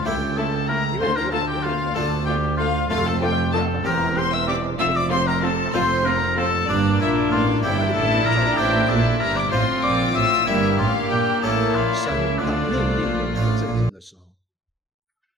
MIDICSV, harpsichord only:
0, 0, Header, 1, 2, 480
1, 0, Start_track
1, 0, Key_signature, -1, "minor"
1, 0, Tempo, 630915
1, 766, Time_signature, 6, 3, 24, 8
1, 7483, Tempo, 640342
1, 10525, End_track
2, 0, Start_track
2, 0, Title_t, "Harpsichord"
2, 0, Program_c, 0, 6
2, 41, Note_on_c, 0, 37, 49
2, 42, Note_on_c, 0, 57, 43
2, 45, Note_on_c, 0, 64, 39
2, 49, Note_on_c, 0, 69, 46
2, 662, Note_off_c, 0, 37, 0
2, 735, Note_off_c, 0, 57, 0
2, 737, Note_off_c, 0, 64, 0
2, 739, Note_off_c, 0, 69, 0
2, 766, Note_on_c, 0, 38, 56
2, 1387, Note_off_c, 0, 38, 0
2, 1488, Note_on_c, 0, 57, 43
2, 1489, Note_on_c, 0, 38, 55
2, 1492, Note_on_c, 0, 62, 47
2, 1495, Note_on_c, 0, 65, 52
2, 2007, Note_off_c, 0, 57, 0
2, 2010, Note_off_c, 0, 62, 0
2, 2012, Note_off_c, 0, 65, 0
2, 2107, Note_off_c, 0, 38, 0
2, 2208, Note_on_c, 0, 41, 58
2, 2210, Note_on_c, 0, 57, 47
2, 2213, Note_on_c, 0, 60, 46
2, 2219, Note_on_c, 0, 65, 44
2, 2825, Note_off_c, 0, 41, 0
2, 2898, Note_off_c, 0, 57, 0
2, 2899, Note_off_c, 0, 60, 0
2, 2902, Note_off_c, 0, 65, 0
2, 2927, Note_on_c, 0, 40, 60
2, 2931, Note_on_c, 0, 60, 51
2, 2937, Note_on_c, 0, 67, 46
2, 3542, Note_off_c, 0, 40, 0
2, 3616, Note_off_c, 0, 60, 0
2, 3619, Note_off_c, 0, 67, 0
2, 3645, Note_on_c, 0, 41, 63
2, 4262, Note_off_c, 0, 41, 0
2, 4364, Note_on_c, 0, 41, 62
2, 4364, Note_on_c, 0, 57, 50
2, 4366, Note_on_c, 0, 60, 51
2, 4370, Note_on_c, 0, 65, 55
2, 4883, Note_off_c, 0, 57, 0
2, 4884, Note_off_c, 0, 60, 0
2, 4887, Note_off_c, 0, 65, 0
2, 4982, Note_off_c, 0, 41, 0
2, 5083, Note_on_c, 0, 43, 65
2, 5087, Note_on_c, 0, 58, 53
2, 5092, Note_on_c, 0, 62, 52
2, 5300, Note_off_c, 0, 43, 0
2, 5326, Note_on_c, 0, 46, 70
2, 5542, Note_off_c, 0, 46, 0
2, 5562, Note_on_c, 0, 45, 74
2, 5777, Note_off_c, 0, 58, 0
2, 5779, Note_off_c, 0, 62, 0
2, 5780, Note_off_c, 0, 45, 0
2, 5804, Note_on_c, 0, 43, 60
2, 5804, Note_on_c, 0, 58, 55
2, 5808, Note_on_c, 0, 64, 48
2, 6021, Note_off_c, 0, 43, 0
2, 6044, Note_on_c, 0, 45, 66
2, 6260, Note_off_c, 0, 45, 0
2, 6284, Note_on_c, 0, 46, 74
2, 6494, Note_off_c, 0, 58, 0
2, 6496, Note_off_c, 0, 64, 0
2, 6500, Note_off_c, 0, 46, 0
2, 6523, Note_on_c, 0, 45, 63
2, 6525, Note_on_c, 0, 57, 52
2, 6530, Note_on_c, 0, 60, 52
2, 6533, Note_on_c, 0, 64, 53
2, 6740, Note_off_c, 0, 45, 0
2, 6760, Note_on_c, 0, 46, 75
2, 6979, Note_off_c, 0, 46, 0
2, 6999, Note_on_c, 0, 43, 73
2, 7215, Note_off_c, 0, 57, 0
2, 7218, Note_off_c, 0, 43, 0
2, 7218, Note_off_c, 0, 60, 0
2, 7219, Note_off_c, 0, 64, 0
2, 7240, Note_on_c, 0, 45, 62
2, 7241, Note_on_c, 0, 57, 44
2, 7243, Note_on_c, 0, 60, 52
2, 7250, Note_on_c, 0, 65, 49
2, 7459, Note_off_c, 0, 45, 0
2, 7477, Note_on_c, 0, 46, 65
2, 7695, Note_off_c, 0, 46, 0
2, 7718, Note_on_c, 0, 45, 64
2, 7930, Note_off_c, 0, 57, 0
2, 7931, Note_off_c, 0, 60, 0
2, 7934, Note_off_c, 0, 65, 0
2, 7935, Note_off_c, 0, 45, 0
2, 7956, Note_on_c, 0, 43, 63
2, 7956, Note_on_c, 0, 58, 50
2, 7961, Note_on_c, 0, 62, 51
2, 7965, Note_on_c, 0, 64, 50
2, 8174, Note_off_c, 0, 43, 0
2, 8197, Note_on_c, 0, 45, 70
2, 8414, Note_off_c, 0, 45, 0
2, 8435, Note_on_c, 0, 46, 63
2, 8646, Note_off_c, 0, 58, 0
2, 8649, Note_off_c, 0, 62, 0
2, 8650, Note_off_c, 0, 64, 0
2, 8652, Note_off_c, 0, 46, 0
2, 8675, Note_on_c, 0, 45, 58
2, 8677, Note_on_c, 0, 57, 45
2, 8681, Note_on_c, 0, 61, 44
2, 8685, Note_on_c, 0, 64, 43
2, 8893, Note_off_c, 0, 45, 0
2, 8914, Note_on_c, 0, 46, 58
2, 9133, Note_off_c, 0, 46, 0
2, 9155, Note_on_c, 0, 49, 64
2, 9370, Note_off_c, 0, 57, 0
2, 9372, Note_off_c, 0, 61, 0
2, 9374, Note_off_c, 0, 49, 0
2, 9374, Note_off_c, 0, 64, 0
2, 9399, Note_on_c, 0, 50, 59
2, 9617, Note_off_c, 0, 50, 0
2, 9639, Note_on_c, 0, 48, 58
2, 9858, Note_off_c, 0, 48, 0
2, 9879, Note_on_c, 0, 46, 63
2, 10098, Note_off_c, 0, 46, 0
2, 10120, Note_on_c, 0, 45, 54
2, 10121, Note_on_c, 0, 57, 40
2, 10124, Note_on_c, 0, 62, 44
2, 10126, Note_on_c, 0, 65, 49
2, 10297, Note_off_c, 0, 57, 0
2, 10340, Note_off_c, 0, 45, 0
2, 10361, Note_on_c, 0, 46, 58
2, 10525, Note_off_c, 0, 46, 0
2, 10525, Note_off_c, 0, 62, 0
2, 10525, Note_off_c, 0, 65, 0
2, 10525, End_track
0, 0, End_of_file